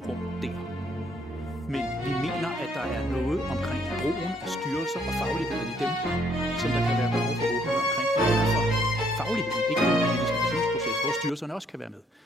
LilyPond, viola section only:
\new Staff \with { instrumentName = "Viola section" } { \time 3/4 \key bes \minor \tempo 4 = 112 a2~ a8 r8 | r4 <f des'>4 <f des'>4 | r4 <ges des'>4 <ges des'>4 | r4 <ges ees'>4 <f ees'>4 |
r4 <f des'>4 <f des'>4 | <f ees'>8 r2 r8 | <f des'>8 r2 r8 | }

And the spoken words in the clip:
rum der. Men vi mener, at der er noget omkring brugen af styrelser og fagligheden i dem, som der kan være behov for åbenhed omkring, og derfor fagligheden, ikke den politiske beslutningsproces, hvor styrelserne også kan være med.